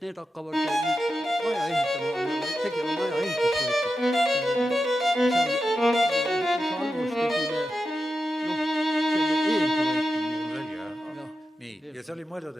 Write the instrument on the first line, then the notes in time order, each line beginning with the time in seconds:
violin
0.53 D#4
0.70 G#5
0.85 F5
1.00 A#4
1.12 D#4
1.26 F5
1.42 A#4
1.56 G#5
1.72 F5
1.86 C#5
2.01 A#4
2.15 F#4
2.28 D#4
2.44 D#5
2.58 B4
2.73 A#4
2.85 D#4
2.99 B4
3.13 A#4
3.25 D#5
3.40 A#4
3.55 D#5
3.70 D5
3.85 B4
4.00 B3
4.15 F5
4.28 C#5
4.44 B4
4.57 B3
4.73 C#5
4.87 B4
5.03 F5
5.17 B3
5.33 F5
5.49 C#5
5.64 A4
5.78 A#3
5.95 F5
6.12 C#5
6.28 F#4
6.44 F4
6.60 D#4
6.80 C#4
6.95 B3
7.12 A#3
7.32 D#5
7.52 B4
7.72 G#4
7.90 D#4